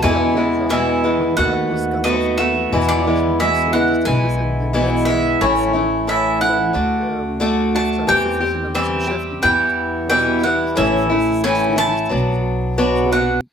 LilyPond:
<<
  \new Staff \with { instrumentName = "Mandolin" } { \time 4/4 \key e \mixolydian \tempo 4 = 89 gis''4 e''4 fis''4 dis''8 e''8~ | e''16 d''8. e''8 fis''8 gis''4. e''8 | cis''4 e''8 fis''2 a''8 | g''4 e''4 g''4 g''8 fis''8 |
e''4 gis''8 a''2 fis''8 | }
  \new Staff \with { instrumentName = "Steel-string acoustic guitar" } { \time 4/4 \key e \mixolydian <e, b, e gis b e'>8 <e gis b e'>8 <e, b, e gis b e'>8 <e gis b e'>8 <dis a b fis'>4 <dis a b fis'>8 <a b fis'>8 | <e, b, e gis b e'>8 <e gis b e'>8 <e, b, e gis b e'>8 <e gis b e'>8 <e gis b e'>4 <e, b, e gis b e'>8 <e gis b e'>8 | <a, e a cis' e'>8 <a cis' e'>8 <a, e a cis' e'>8 <a cis' e'>8 <d a d' fis'>4 <d a d' fis'>8 <a d' fis'>8 | <e g c' g'>8 <g c' g'>8 <e g c' g'>8 <g c' g'>8 <e g b e'>4 <e, b, e g b e'>8 <e g b e'>8 |
<a, e a cis' e'>8 <a cis' e'>8 <a, e a cis' e'>8 <a cis' e'>8 <fis b d' fis'>4 <b, fis b d' fis'>8 <b d' fis'>8 | }
  \new Staff \with { instrumentName = "Upright bass" } { \clef bass \time 4/4 \key e \mixolydian e,2 dis,2 | e,2 b,,2 | a,,2 d,2 | e,2 e,2 |
a,,2 b,,2 | }
>>